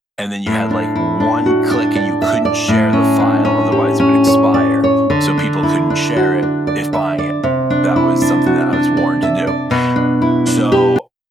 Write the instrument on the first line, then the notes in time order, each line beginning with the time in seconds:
nylon-string guitar
0.46 A2
0.71 D4
0.96 E4
1.20 D4
1.46 F#4
1.71 D4
1.96 D5
2.22 E5
2.45 D5
2.68 A2
2.93 C#4
3.20 D4
3.45 C#4
3.72 G4
4.00 C#4
4.27 C#5
4.54 D5
4.84 C#5
5.10 D3
5.38 D4
5.63 E4
5.90 D4
6.16 F#4
6.43 D4
6.67 D5
6.93 E5
7.18 D5
7.43 C3
7.70 D4
7.96 E4
8.22 D4
8.46 F#4
8.73 D4
8.97 D5
9.23 E5
9.47 D5
9.71 B2
9.96 D4
10.22 E4
10.47 D4
10.72 G4